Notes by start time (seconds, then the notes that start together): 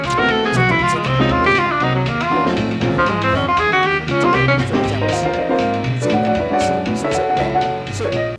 0.01 C#2, hi-hat pedal, ride
0.06 F4
0.10 A#1
0.18 F#1 A3 B3 C4 E4 F#4 A#4
0.27 D2, ride
0.31 A4
0.43 G#4, snare
0.52 B1, hi-hat pedal, mid tom
0.57 F#4
0.69 E4, mid tom
0.78 C#2, kick, crash
0.83 F4
0.96 G#3
1.03 C2, hi-hat pedal, ride
1.07 C4
1.13 snare
1.19 G#3 C4 C#4 D#4 F4, snare
1.29 D#2 F4, ride
1.44 G4, ride
1.54 C#2, hi-hat pedal, ride
1.59 F4
1.72 D4
1.80 C2 F#3 A#3 C4 D#4 F#4, ride
1.96 F#3
2.04 D#2 A#3, hi-hat pedal, ride
2.20 F4, ride
2.30 F2 A#3 C#4 D4 E4 F#4
2.45 A3 C4 C#4 D#4 F4, snare
2.56 A2, hi-hat pedal, ride
2.71 ride
2.80 A#2 G#3 A#3 C4 C#4 F4, snare, ride
2.96 F3, muted upright bass stroke, kick
3.05 G#2, hi-hat pedal, ride
3.09 G#3
3.21 C4, ride
3.31 F2
3.36 C#4
3.49 F4
3.56 E2 G#4, hi-hat pedal, ride
3.71 F#4, muted upright bass stroke, ride
3.81 D#2, ride
3.86 G4
4.00 A#3
4.07 C#2 C#4, hi-hat pedal, ride
4.22 G3 A#3 C4 C#4 F4, ride
4.33 C2 G4, snare, ride
4.48 C#4, kick
4.58 G1, snare, hi-hat pedal
4.73 G#3 A#3 C4 D#4 G4, snare
4.83 G#1, kick, crash
5.01 D#4 A#4 C5 D#5
5.08 D#2, hi-hat pedal, ride
5.12 F4 A#4 C5 F5
5.23 F4 A#4 C5 F5, kick, ride
5.33 F2 D5, ride
5.38 D#4 A#4 C5 D#5
5.49 A#3 C4 D#4 F4 A#4 C5 F5
5.58 G#2, hi-hat pedal, ride
5.74 ride
5.83 B2, ride
6.02 D4 A4 B4 D5
6.09 A2, hi-hat pedal, ride
6.13 F#4 C#5 D5 F#5
6.25 F#4 C#5 D5 F#5, ride
6.35 E2, ride
6.39 E4 B4 C#5 E5
6.49 G#3 C#4 D4 F#4 C#5 D5 F#5
6.53 F#4
6.60 F#2, hi-hat pedal, ride
6.85 A2 B3 C#4 E4 F#4, ride
7.01 E4 A4 C#5 E5, muted upright bass stroke
7.11 E2 F#5, hi-hat pedal, ride
7.16 F#4 A4 C#5
7.29 F#4 A4 C#5 F#5
7.36 C#2 E5, ride
7.41 E4 A4 C#5
7.51 A4 F#5, kick
7.55 F#4 C#5
7.61 F#1, hi-hat pedal, ride
7.87 G1, ride
8.05 C#5
8.12 A#1, hi-hat pedal, ride
8.16 D#5